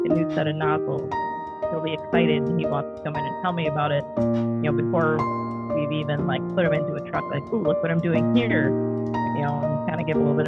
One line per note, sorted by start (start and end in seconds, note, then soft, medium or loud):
0.00 0.12 D#4 soft
0.00 0.13 F4 medium
0.00 0.12 G4 soft
0.00 0.12 A#5 medium
0.10 2.09 D#3 medium
0.10 0.92 D#5 medium
0.62 1.43 G4 medium
1.11 1.93 A#5 medium
1.62 2.43 D#5 medium
2.13 2.67 A#3 medium
2.13 2.94 G4 medium
2.64 3.45 D#5 medium
3.15 3.96 A#5 medium
3.65 4.16 D#5 medium
4.17 6.12 A#2 medium
4.17 4.97 D5 medium
4.68 5.47 F4 medium
5.19 5.97 C6 medium
5.70 6.46 D5 medium
6.19 6.69 F3 medium
6.19 6.95 F4 medium
6.65 7.44 D5 medium
7.14 7.94 C6 medium
7.65 8.14 D5 medium
8.14 10.08 A#2 medium
8.14 8.93 D#5 medium
8.50 9.01 D#4 medium
8.64 9.43 G4 medium
9.14 9.93 A#5 medium
9.63 10.43 D#5 medium
10.14 10.46 A#3 medium
10.14 10.46 G4 medium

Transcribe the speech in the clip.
a new set of nozzles and he'll be excited and he wants to come in and tell me about it, you know, before we've even like put him into a truck, like, oh, look what I'm doing here, you know, and kind of give a little bit